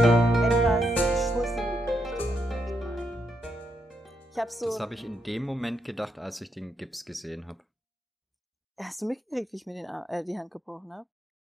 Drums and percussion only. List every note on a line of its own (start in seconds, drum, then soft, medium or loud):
0.51 shaker soft
0.97 shaker medium
1.27 shaker soft
2.20 shaker medium
2.36 shaker soft
2.99 shaker soft
3.43 shaker medium
3.60 shaker soft
3.91 shaker soft
4.21 shaker soft
4.66 shaker medium
4.97 shaker soft
5.13 shaker soft
5.44 shaker soft
5.58 shaker soft
5.75 shaker soft